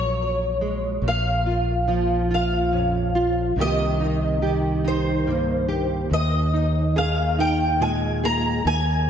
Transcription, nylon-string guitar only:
0, 0, Header, 1, 2, 480
1, 0, Start_track
1, 0, Tempo, 847458
1, 583, Time_signature, 6, 3, 24, 8
1, 5152, End_track
2, 0, Start_track
2, 0, Title_t, "Nylon-string guitar"
2, 0, Program_c, 0, 24
2, 0, Note_on_c, 0, 46, 61
2, 0, Note_on_c, 0, 54, 45
2, 0, Note_on_c, 0, 56, 46
2, 0, Note_on_c, 0, 68, 54
2, 341, Note_off_c, 0, 56, 0
2, 347, Note_on_c, 0, 56, 45
2, 551, Note_off_c, 0, 46, 0
2, 552, Note_off_c, 0, 54, 0
2, 555, Note_off_c, 0, 68, 0
2, 585, Note_off_c, 0, 56, 0
2, 585, Note_on_c, 0, 46, 54
2, 828, Note_on_c, 0, 65, 52
2, 1060, Note_off_c, 0, 65, 0
2, 1063, Note_on_c, 0, 53, 55
2, 1067, Note_on_c, 0, 65, 56
2, 1300, Note_off_c, 0, 65, 0
2, 1307, Note_on_c, 0, 65, 58
2, 1540, Note_on_c, 0, 41, 48
2, 1544, Note_on_c, 0, 61, 44
2, 1545, Note_off_c, 0, 46, 0
2, 1778, Note_off_c, 0, 65, 0
2, 1785, Note_on_c, 0, 65, 60
2, 1993, Note_off_c, 0, 41, 0
2, 1995, Note_off_c, 0, 53, 0
2, 1995, Note_off_c, 0, 61, 0
2, 1996, Note_off_c, 0, 65, 0
2, 2022, Note_on_c, 0, 48, 55
2, 2029, Note_on_c, 0, 51, 49
2, 2032, Note_on_c, 0, 58, 43
2, 2035, Note_on_c, 0, 63, 49
2, 2039, Note_on_c, 0, 67, 55
2, 2267, Note_off_c, 0, 63, 0
2, 2270, Note_on_c, 0, 63, 49
2, 2496, Note_off_c, 0, 51, 0
2, 2498, Note_off_c, 0, 67, 0
2, 2502, Note_on_c, 0, 51, 54
2, 2503, Note_off_c, 0, 48, 0
2, 2506, Note_on_c, 0, 67, 57
2, 2742, Note_off_c, 0, 63, 0
2, 2744, Note_on_c, 0, 63, 53
2, 2984, Note_off_c, 0, 58, 0
2, 2984, Note_on_c, 0, 43, 50
2, 2986, Note_on_c, 0, 58, 47
2, 3213, Note_off_c, 0, 67, 0
2, 3220, Note_on_c, 0, 67, 56
2, 3433, Note_off_c, 0, 67, 0
2, 3435, Note_off_c, 0, 43, 0
2, 3454, Note_on_c, 0, 39, 59
2, 3699, Note_off_c, 0, 63, 0
2, 3701, Note_on_c, 0, 63, 51
2, 3938, Note_off_c, 0, 51, 0
2, 3940, Note_on_c, 0, 51, 51
2, 3943, Note_on_c, 0, 68, 61
2, 3960, Note_off_c, 0, 58, 0
2, 4181, Note_off_c, 0, 63, 0
2, 4184, Note_on_c, 0, 63, 54
2, 4418, Note_on_c, 0, 46, 51
2, 4423, Note_on_c, 0, 56, 47
2, 4658, Note_off_c, 0, 68, 0
2, 4665, Note_on_c, 0, 68, 62
2, 4871, Note_off_c, 0, 46, 0
2, 4874, Note_off_c, 0, 63, 0
2, 4874, Note_off_c, 0, 68, 0
2, 4896, Note_off_c, 0, 39, 0
2, 4902, Note_on_c, 0, 39, 61
2, 5152, Note_off_c, 0, 39, 0
2, 5152, Note_off_c, 0, 51, 0
2, 5152, Note_off_c, 0, 56, 0
2, 5152, End_track
0, 0, End_of_file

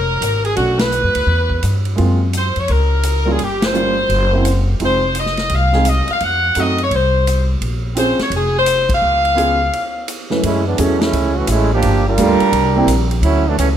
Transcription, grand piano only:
0, 0, Header, 1, 2, 480
1, 0, Start_track
1, 0, Tempo, 351700
1, 775, Time_signature, 4, 2, 24, 8
1, 18789, End_track
2, 0, Start_track
2, 0, Title_t, "Grand piano"
2, 0, Program_c, 0, 0
2, 750, Note_on_c, 0, 57, 45
2, 761, Note_on_c, 0, 61, 42
2, 769, Note_on_c, 0, 62, 42
2, 770, Note_on_c, 0, 66, 52
2, 1043, Note_off_c, 0, 57, 0
2, 1049, Note_off_c, 0, 61, 0
2, 1052, Note_off_c, 0, 62, 0
2, 1053, Note_off_c, 0, 66, 0
2, 2670, Note_on_c, 0, 56, 55
2, 2686, Note_on_c, 0, 58, 51
2, 2698, Note_on_c, 0, 60, 52
2, 2704, Note_on_c, 0, 65, 61
2, 2965, Note_off_c, 0, 56, 0
2, 2973, Note_off_c, 0, 58, 0
2, 2979, Note_off_c, 0, 60, 0
2, 2982, Note_off_c, 0, 65, 0
2, 4442, Note_on_c, 0, 55, 55
2, 4443, Note_on_c, 0, 58, 53
2, 4468, Note_on_c, 0, 61, 50
2, 4468, Note_on_c, 0, 65, 64
2, 4601, Note_off_c, 0, 55, 0
2, 4601, Note_off_c, 0, 58, 0
2, 4614, Note_off_c, 0, 61, 0
2, 4614, Note_off_c, 0, 65, 0
2, 5091, Note_on_c, 0, 55, 54
2, 5097, Note_on_c, 0, 58, 51
2, 5100, Note_on_c, 0, 61, 50
2, 5116, Note_on_c, 0, 65, 61
2, 5378, Note_off_c, 0, 55, 0
2, 5380, Note_off_c, 0, 58, 0
2, 5382, Note_off_c, 0, 61, 0
2, 5390, Note_off_c, 0, 65, 0
2, 5894, Note_on_c, 0, 58, 49
2, 5909, Note_on_c, 0, 60, 48
2, 5920, Note_on_c, 0, 61, 46
2, 5923, Note_on_c, 0, 64, 59
2, 6048, Note_off_c, 0, 58, 0
2, 6056, Note_off_c, 0, 60, 0
2, 6061, Note_off_c, 0, 61, 0
2, 6063, Note_off_c, 0, 64, 0
2, 6546, Note_on_c, 0, 56, 48
2, 6551, Note_on_c, 0, 60, 44
2, 6564, Note_on_c, 0, 63, 46
2, 6571, Note_on_c, 0, 65, 53
2, 6826, Note_off_c, 0, 56, 0
2, 6828, Note_off_c, 0, 60, 0
2, 6835, Note_off_c, 0, 63, 0
2, 6838, Note_off_c, 0, 65, 0
2, 7825, Note_on_c, 0, 56, 59
2, 7825, Note_on_c, 0, 60, 51
2, 7841, Note_on_c, 0, 63, 53
2, 7844, Note_on_c, 0, 68, 68
2, 7974, Note_off_c, 0, 56, 0
2, 7974, Note_off_c, 0, 60, 0
2, 7982, Note_off_c, 0, 63, 0
2, 7984, Note_off_c, 0, 68, 0
2, 8962, Note_on_c, 0, 57, 56
2, 8968, Note_on_c, 0, 60, 52
2, 8975, Note_on_c, 0, 63, 54
2, 8980, Note_on_c, 0, 66, 61
2, 9235, Note_off_c, 0, 57, 0
2, 9238, Note_off_c, 0, 60, 0
2, 9241, Note_off_c, 0, 63, 0
2, 9244, Note_off_c, 0, 66, 0
2, 10850, Note_on_c, 0, 60, 59
2, 10869, Note_on_c, 0, 61, 54
2, 10871, Note_on_c, 0, 65, 53
2, 10884, Note_on_c, 0, 68, 63
2, 11139, Note_off_c, 0, 60, 0
2, 11149, Note_off_c, 0, 61, 0
2, 11150, Note_off_c, 0, 65, 0
2, 11156, Note_off_c, 0, 68, 0
2, 12756, Note_on_c, 0, 59, 60
2, 12772, Note_on_c, 0, 61, 51
2, 12786, Note_on_c, 0, 65, 52
2, 12792, Note_on_c, 0, 68, 67
2, 13052, Note_off_c, 0, 59, 0
2, 13060, Note_off_c, 0, 61, 0
2, 13067, Note_off_c, 0, 65, 0
2, 13070, Note_off_c, 0, 68, 0
2, 14057, Note_on_c, 0, 42, 52
2, 14065, Note_on_c, 0, 57, 48
2, 14071, Note_on_c, 0, 61, 48
2, 14073, Note_on_c, 0, 64, 48
2, 14083, Note_on_c, 0, 71, 58
2, 14210, Note_off_c, 0, 42, 0
2, 14214, Note_off_c, 0, 57, 0
2, 14218, Note_off_c, 0, 61, 0
2, 14218, Note_off_c, 0, 64, 0
2, 14224, Note_off_c, 0, 71, 0
2, 14705, Note_on_c, 0, 54, 53
2, 14714, Note_on_c, 0, 57, 51
2, 14719, Note_on_c, 0, 61, 48
2, 14729, Note_on_c, 0, 64, 49
2, 14732, Note_on_c, 0, 68, 57
2, 14985, Note_off_c, 0, 54, 0
2, 14990, Note_off_c, 0, 57, 0
2, 14992, Note_off_c, 0, 61, 0
2, 14997, Note_off_c, 0, 64, 0
2, 14999, Note_off_c, 0, 68, 0
2, 16623, Note_on_c, 0, 55, 62
2, 16625, Note_on_c, 0, 58, 51
2, 16630, Note_on_c, 0, 62, 54
2, 16639, Note_on_c, 0, 65, 53
2, 16649, Note_on_c, 0, 69, 64
2, 16902, Note_off_c, 0, 55, 0
2, 16903, Note_off_c, 0, 58, 0
2, 16906, Note_off_c, 0, 62, 0
2, 16910, Note_off_c, 0, 65, 0
2, 16915, Note_off_c, 0, 69, 0
2, 17408, Note_on_c, 0, 58, 67
2, 17422, Note_on_c, 0, 60, 68
2, 17427, Note_on_c, 0, 62, 63
2, 17427, Note_on_c, 0, 64, 66
2, 17445, Note_on_c, 0, 67, 79
2, 17563, Note_off_c, 0, 58, 0
2, 17569, Note_off_c, 0, 60, 0
2, 17572, Note_off_c, 0, 62, 0
2, 17572, Note_off_c, 0, 64, 0
2, 17581, Note_off_c, 0, 67, 0
2, 18789, End_track
0, 0, End_of_file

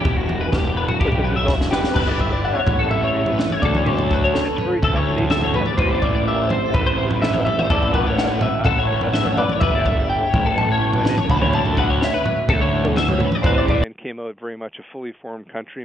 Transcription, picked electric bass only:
0, 0, Header, 1, 2, 480
1, 0, Start_track
1, 0, Key_signature, 2, "major"
1, 0, Tempo, 478469
1, 48, Time_signature, 4, 2, 24, 8
1, 13883, End_track
2, 0, Start_track
2, 0, Title_t, "Picked electric bass"
2, 0, Program_c, 0, 34
2, 52, Note_on_c, 0, 28, 93
2, 423, Note_off_c, 0, 28, 0
2, 537, Note_on_c, 0, 28, 87
2, 906, Note_off_c, 0, 28, 0
2, 1008, Note_on_c, 0, 35, 70
2, 1496, Note_off_c, 0, 35, 0
2, 1496, Note_on_c, 0, 28, 73
2, 1865, Note_off_c, 0, 28, 0
2, 1964, Note_on_c, 0, 31, 101
2, 2524, Note_off_c, 0, 31, 0
2, 2682, Note_on_c, 0, 33, 91
2, 3428, Note_off_c, 0, 33, 0
2, 3644, Note_on_c, 0, 38, 86
2, 4390, Note_off_c, 0, 38, 0
2, 4845, Note_on_c, 0, 38, 88
2, 5590, Note_off_c, 0, 38, 0
2, 5806, Note_on_c, 0, 33, 102
2, 6551, Note_off_c, 0, 33, 0
2, 6767, Note_on_c, 0, 33, 86
2, 7512, Note_off_c, 0, 33, 0
2, 7731, Note_on_c, 0, 33, 102
2, 8474, Note_off_c, 0, 33, 0
2, 8686, Note_on_c, 0, 33, 84
2, 9431, Note_off_c, 0, 33, 0
2, 9650, Note_on_c, 0, 31, 96
2, 10207, Note_off_c, 0, 31, 0
2, 10380, Note_on_c, 0, 33, 89
2, 11119, Note_off_c, 0, 33, 0
2, 11333, Note_on_c, 0, 38, 94
2, 12075, Note_off_c, 0, 38, 0
2, 12528, Note_on_c, 0, 38, 90
2, 13272, Note_off_c, 0, 38, 0
2, 13486, Note_on_c, 0, 33, 102
2, 13883, Note_off_c, 0, 33, 0
2, 13883, End_track
0, 0, End_of_file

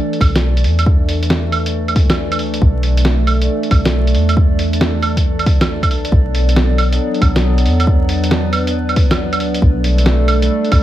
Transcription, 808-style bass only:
0, 0, Header, 1, 2, 480
1, 0, Start_track
1, 0, Tempo, 437956
1, 949, Time_signature, 4, 2, 24, 8
1, 11862, End_track
2, 0, Start_track
2, 0, Title_t, "808-style bass"
2, 0, Program_c, 0, 38
2, 228, Note_on_c, 0, 35, 82
2, 709, Note_on_c, 0, 40, 79
2, 726, Note_off_c, 0, 35, 0
2, 2627, Note_on_c, 0, 38, 80
2, 2643, Note_off_c, 0, 40, 0
2, 2855, Note_off_c, 0, 38, 0
2, 2868, Note_on_c, 0, 35, 98
2, 3818, Note_off_c, 0, 35, 0
2, 4068, Note_on_c, 0, 35, 82
2, 4548, Note_on_c, 0, 40, 77
2, 4565, Note_off_c, 0, 35, 0
2, 6472, Note_on_c, 0, 38, 81
2, 6489, Note_off_c, 0, 40, 0
2, 6698, Note_off_c, 0, 38, 0
2, 6707, Note_on_c, 0, 35, 98
2, 7658, Note_off_c, 0, 35, 0
2, 7909, Note_on_c, 0, 35, 82
2, 8394, Note_on_c, 0, 40, 77
2, 8410, Note_off_c, 0, 35, 0
2, 10309, Note_on_c, 0, 38, 81
2, 10325, Note_off_c, 0, 40, 0
2, 10536, Note_off_c, 0, 38, 0
2, 10545, Note_on_c, 0, 35, 99
2, 11496, Note_off_c, 0, 35, 0
2, 11748, Note_on_c, 0, 35, 85
2, 11862, Note_off_c, 0, 35, 0
2, 11862, End_track
0, 0, End_of_file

